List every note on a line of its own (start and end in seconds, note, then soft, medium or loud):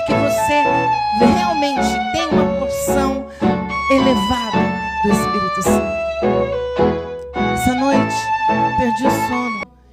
0.09 0.32 A1 medium
0.09 0.18 E3 medium
0.09 0.33 B3 medium
0.09 0.18 B3 medium
0.09 0.33 C#4 medium
0.09 0.18 C#4 medium
0.09 0.19 E4 medium
0.09 0.33 A4 medium
0.09 0.39 E5 medium
0.38 0.94 A5 medium
0.64 0.88 E1 medium
0.64 0.82 E3 medium
0.64 0.82 B3 medium
0.64 0.88 B3 soft
0.64 0.82 C#4 medium
0.64 0.89 C#4 soft
0.64 0.82 E4 medium
0.64 0.89 A4 medium
0.93 1.79 G#5 medium
1.20 1.44 F#1 medium
1.20 1.29 C#3 medium
1.20 1.29 F#3 medium
1.20 1.30 A3 medium
1.20 1.44 C#4 medium
1.20 1.30 C#4 medium
1.20 1.44 F#4 medium
1.20 1.30 F#4 medium
1.20 1.44 A4 medium
1.76 1.99 C#2 medium
1.76 1.93 C#3 medium
1.76 1.93 F#3 medium
1.76 1.93 A3 medium
1.76 1.99 C#4 soft
1.76 1.93 C#4 medium
1.76 2.00 F#4 soft
1.76 1.93 F#4 medium
1.76 2.00 A4 medium
1.76 2.20 F#5 medium
2.19 2.32 D5 medium
2.31 2.55 F#1 loud
2.31 2.40 C#3 medium
2.31 2.40 F#3 medium
2.31 2.40 A3 medium
2.31 2.55 C#4 medium
2.31 2.41 C#4 medium
2.31 2.55 F#4 medium
2.31 2.41 F#4 medium
2.31 2.55 A4 medium
2.31 3.11 C#5 medium
2.87 3.10 C#2 medium
2.87 3.04 C#3 medium
2.87 3.04 F#3 medium
2.87 3.04 A3 medium
2.87 3.10 C#4 medium
2.87 3.04 C#4 medium
2.87 3.10 F#4 soft
2.87 3.04 F#4 medium
2.87 3.10 A4 medium
3.42 3.65 F#1 medium
3.42 3.51 D3 medium
3.42 3.51 A3 medium
3.42 3.52 D4 loud
3.42 3.66 D4 medium
3.42 3.66 F#4 medium
3.42 3.52 F#4 medium
3.42 3.66 A4 medium
3.70 4.00 C#6 loud
3.98 4.22 F#1 medium
3.98 4.15 D3 medium
3.98 4.15 A3 medium
3.98 4.22 D4 medium
3.98 4.16 D4 medium
3.98 4.22 F#4 soft
3.98 4.16 F#4 medium
3.98 4.22 A4 medium
3.98 4.55 B5 medium
4.53 4.77 F#1 medium
4.53 4.63 D3 medium
4.53 4.63 A3 medium
4.53 4.77 D4 medium
4.53 4.63 D4 medium
4.53 4.77 F#4 medium
4.53 4.64 F#4 medium
4.53 4.77 A4 medium
4.53 5.12 A5 medium
5.09 5.33 F#1 medium
5.09 5.27 D3 medium
5.09 5.27 A3 medium
5.09 5.27 D4 medium
5.09 5.33 D4 soft
5.09 5.27 F#4 medium
5.09 5.33 F#4 soft
5.09 5.33 A4 medium
5.09 5.66 D5 medium
5.65 5.89 E2 medium
5.65 5.75 B2 medium
5.65 5.75 E3 medium
5.65 5.75 G#3 medium
5.65 5.75 B3 medium
5.65 5.89 E4 medium
5.65 5.89 F#4 medium
5.65 5.75 F#4 medium
5.65 5.90 G#4 medium
5.65 6.25 E5 medium
6.22 6.46 B1 medium
6.22 6.39 B2 medium
6.22 6.39 E3 medium
6.22 6.40 G#3 medium
6.22 6.40 B3 medium
6.22 6.46 E4 soft
6.22 6.46 F#4 soft
6.22 6.40 F#4 medium
6.22 6.46 G#4 soft
6.22 6.53 C#5 medium
6.52 7.08 B4 medium
6.78 7.03 E2 medium
6.78 6.88 B2 medium
6.78 6.88 E3 medium
6.78 6.88 G#3 medium
6.78 6.88 B3 medium
6.78 7.02 E4 medium
6.78 7.02 F#4 medium
6.78 6.88 F#4 medium
6.78 7.02 G#4 medium
7.35 7.60 B1 medium
7.35 7.53 B2 medium
7.35 7.53 E3 medium
7.35 7.53 G#3 medium
7.35 7.53 B3 medium
7.35 7.59 E4 soft
7.35 7.59 F#4 soft
7.35 7.53 F#4 medium
7.35 7.60 G#4 medium
7.35 7.80 F#5 medium
7.78 7.92 G#5 medium
7.91 8.16 A1 medium
7.91 8.01 E3 medium
7.91 8.01 A3 medium
7.91 8.16 C#4 medium
7.91 8.02 C#4 medium
7.91 8.16 E4 medium
7.91 8.02 E4 medium
7.91 8.16 A4 medium
7.91 9.03 A5 medium
8.48 8.72 E1 medium
8.48 8.66 E3 medium
8.48 8.66 A3 medium
8.48 8.72 C#4 soft
8.48 8.66 C#4 medium
8.48 8.73 E4 soft
8.48 8.66 E4 medium
8.48 8.73 A4 medium
9.03 9.29 A1 medium
9.03 9.14 E3 medium
9.03 9.14 A3 medium
9.03 9.14 C#4 medium
9.03 9.29 C#4 medium
9.03 9.29 E4 medium
9.03 9.14 E4 medium
9.03 9.29 A4 medium
9.03 9.34 A5 medium
9.32 9.63 C#6 medium